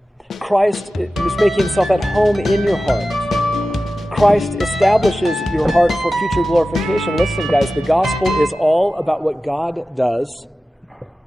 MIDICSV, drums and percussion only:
0, 0, Header, 1, 2, 480
1, 0, Start_track
1, 0, Key_signature, 0, "major"
1, 0, Tempo, 429799
1, 1299, Time_signature, 4, 2, 24, 8
1, 10824, End_track
2, 0, Start_track
2, 0, Title_t, "Drums"
2, 339, Note_on_c, 9, 38, 63
2, 450, Note_off_c, 9, 38, 0
2, 817, Note_on_c, 9, 38, 80
2, 929, Note_off_c, 9, 38, 0
2, 1059, Note_on_c, 9, 45, 85
2, 1171, Note_off_c, 9, 45, 0
2, 1299, Note_on_c, 9, 36, 109
2, 1300, Note_on_c, 9, 38, 33
2, 1410, Note_off_c, 9, 36, 0
2, 1412, Note_off_c, 9, 38, 0
2, 1423, Note_on_c, 9, 38, 36
2, 1534, Note_off_c, 9, 38, 0
2, 1543, Note_on_c, 9, 38, 32
2, 1655, Note_off_c, 9, 38, 0
2, 1779, Note_on_c, 9, 36, 76
2, 1783, Note_on_c, 9, 38, 100
2, 1783, Note_on_c, 9, 44, 78
2, 1891, Note_off_c, 9, 36, 0
2, 1895, Note_off_c, 9, 38, 0
2, 1895, Note_off_c, 9, 44, 0
2, 2022, Note_on_c, 9, 38, 34
2, 2134, Note_off_c, 9, 38, 0
2, 2259, Note_on_c, 9, 36, 110
2, 2261, Note_on_c, 9, 38, 33
2, 2371, Note_off_c, 9, 36, 0
2, 2373, Note_off_c, 9, 38, 0
2, 2386, Note_on_c, 9, 38, 27
2, 2498, Note_off_c, 9, 38, 0
2, 2505, Note_on_c, 9, 38, 35
2, 2616, Note_off_c, 9, 38, 0
2, 2739, Note_on_c, 9, 36, 80
2, 2742, Note_on_c, 9, 38, 101
2, 2742, Note_on_c, 9, 44, 80
2, 2850, Note_off_c, 9, 36, 0
2, 2853, Note_off_c, 9, 38, 0
2, 2853, Note_off_c, 9, 44, 0
2, 2982, Note_on_c, 9, 38, 34
2, 3094, Note_off_c, 9, 38, 0
2, 3220, Note_on_c, 9, 36, 99
2, 3221, Note_on_c, 9, 38, 32
2, 3331, Note_off_c, 9, 36, 0
2, 3333, Note_off_c, 9, 38, 0
2, 3341, Note_on_c, 9, 38, 33
2, 3453, Note_off_c, 9, 38, 0
2, 3460, Note_on_c, 9, 38, 33
2, 3571, Note_off_c, 9, 38, 0
2, 3699, Note_on_c, 9, 36, 79
2, 3700, Note_on_c, 9, 38, 100
2, 3700, Note_on_c, 9, 44, 73
2, 3811, Note_off_c, 9, 36, 0
2, 3812, Note_off_c, 9, 38, 0
2, 3812, Note_off_c, 9, 44, 0
2, 3941, Note_on_c, 9, 38, 34
2, 4052, Note_off_c, 9, 38, 0
2, 4181, Note_on_c, 9, 36, 116
2, 4182, Note_on_c, 9, 38, 33
2, 4293, Note_off_c, 9, 36, 0
2, 4293, Note_off_c, 9, 38, 0
2, 4304, Note_on_c, 9, 38, 33
2, 4415, Note_off_c, 9, 38, 0
2, 4429, Note_on_c, 9, 38, 30
2, 4541, Note_off_c, 9, 38, 0
2, 4662, Note_on_c, 9, 36, 80
2, 4665, Note_on_c, 9, 38, 100
2, 4665, Note_on_c, 9, 44, 83
2, 4774, Note_off_c, 9, 36, 0
2, 4777, Note_off_c, 9, 38, 0
2, 4777, Note_off_c, 9, 44, 0
2, 4901, Note_on_c, 9, 38, 31
2, 5013, Note_off_c, 9, 38, 0
2, 5141, Note_on_c, 9, 38, 33
2, 5142, Note_on_c, 9, 36, 109
2, 5253, Note_off_c, 9, 36, 0
2, 5253, Note_off_c, 9, 38, 0
2, 5268, Note_on_c, 9, 38, 33
2, 5380, Note_off_c, 9, 38, 0
2, 5384, Note_on_c, 9, 38, 31
2, 5496, Note_off_c, 9, 38, 0
2, 5623, Note_on_c, 9, 36, 76
2, 5624, Note_on_c, 9, 38, 101
2, 5624, Note_on_c, 9, 44, 87
2, 5734, Note_off_c, 9, 36, 0
2, 5736, Note_off_c, 9, 38, 0
2, 5736, Note_off_c, 9, 44, 0
2, 5865, Note_on_c, 9, 38, 32
2, 5977, Note_off_c, 9, 38, 0
2, 5982, Note_on_c, 9, 38, 30
2, 6094, Note_off_c, 9, 38, 0
2, 6101, Note_on_c, 9, 36, 113
2, 6101, Note_on_c, 9, 38, 33
2, 6212, Note_off_c, 9, 38, 0
2, 6213, Note_off_c, 9, 36, 0
2, 6224, Note_on_c, 9, 38, 31
2, 6335, Note_off_c, 9, 38, 0
2, 6342, Note_on_c, 9, 38, 32
2, 6454, Note_off_c, 9, 38, 0
2, 6582, Note_on_c, 9, 36, 77
2, 6583, Note_on_c, 9, 38, 101
2, 6583, Note_on_c, 9, 44, 82
2, 6694, Note_off_c, 9, 36, 0
2, 6695, Note_off_c, 9, 38, 0
2, 6695, Note_off_c, 9, 44, 0
2, 6824, Note_on_c, 9, 38, 32
2, 6935, Note_off_c, 9, 38, 0
2, 7062, Note_on_c, 9, 36, 112
2, 7062, Note_on_c, 9, 38, 31
2, 7174, Note_off_c, 9, 36, 0
2, 7174, Note_off_c, 9, 38, 0
2, 7184, Note_on_c, 9, 38, 34
2, 7296, Note_off_c, 9, 38, 0
2, 7307, Note_on_c, 9, 38, 35
2, 7419, Note_off_c, 9, 38, 0
2, 7542, Note_on_c, 9, 36, 78
2, 7543, Note_on_c, 9, 38, 108
2, 7543, Note_on_c, 9, 44, 87
2, 7654, Note_off_c, 9, 36, 0
2, 7655, Note_off_c, 9, 38, 0
2, 7655, Note_off_c, 9, 44, 0
2, 7780, Note_on_c, 9, 38, 35
2, 7892, Note_off_c, 9, 38, 0
2, 8016, Note_on_c, 9, 38, 32
2, 8021, Note_on_c, 9, 36, 110
2, 8127, Note_off_c, 9, 38, 0
2, 8132, Note_off_c, 9, 36, 0
2, 8140, Note_on_c, 9, 38, 29
2, 8252, Note_off_c, 9, 38, 0
2, 8262, Note_on_c, 9, 38, 30
2, 8374, Note_off_c, 9, 38, 0
2, 8503, Note_on_c, 9, 36, 78
2, 8503, Note_on_c, 9, 38, 104
2, 8503, Note_on_c, 9, 44, 79
2, 8614, Note_off_c, 9, 36, 0
2, 8615, Note_off_c, 9, 38, 0
2, 8615, Note_off_c, 9, 44, 0
2, 8746, Note_on_c, 9, 38, 33
2, 8857, Note_off_c, 9, 38, 0
2, 8984, Note_on_c, 9, 36, 61
2, 8987, Note_on_c, 9, 51, 81
2, 9096, Note_off_c, 9, 36, 0
2, 9099, Note_off_c, 9, 51, 0
2, 9224, Note_on_c, 9, 36, 70
2, 9227, Note_on_c, 9, 51, 92
2, 9335, Note_off_c, 9, 36, 0
2, 9339, Note_off_c, 9, 51, 0
2, 10824, End_track
0, 0, End_of_file